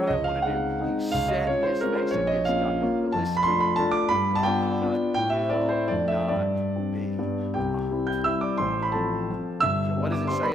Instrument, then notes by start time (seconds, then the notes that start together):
grand piano
0.07 C#2 D#5
0.24 F5
0.42 G#3 C4 D#4 F#5
0.80 G#3 C4 D#4
1.12 C#2 F5
1.28 D#5
1.47 G#3 C#4 F4 C#5
1.63 C5
1.81 G#3 C#4 F4 A#4
1.95 C5
2.11 A#1 C#5
2.27 D#5
2.45 A#3 C#4 F4 F5
2.82 A#3 C#4 F4
3.12 F2 A5
3.37 B5
3.43 A3 D4 F4 C6
3.60 B5
3.76 A3 D4 F4 A5
3.91 D6
4.09 G2 B5
4.35 A5
4.43 B3 D4 F4 G5
4.81 B3 D4 F4
5.14 A2 G5
5.30 E5
5.49 A3 C4 E4 D5
5.69 C5
5.88 F2 A3 C4 D4 D5
6.08 E5
6.28 G2 D5
6.76 G3 C4 D4
7.19 G2 G3 B3 D4
7.54 C2 C3 G4 G5
7.91 G3 C4 E4
8.07 G5 G6
8.24 G3 C4 E4 E5 E6
8.41 D5 D6
8.58 A1 A2 C5 C6
8.82 B5
8.92 F3 C4 F4 A4 A5
9.30 F3 C4 F4
9.60 G1 G2 E5 E6
9.96 G3 B3 D4
10.12 D5 D6
10.27 G3 B3 D4 C5 C6
10.43 B4 B5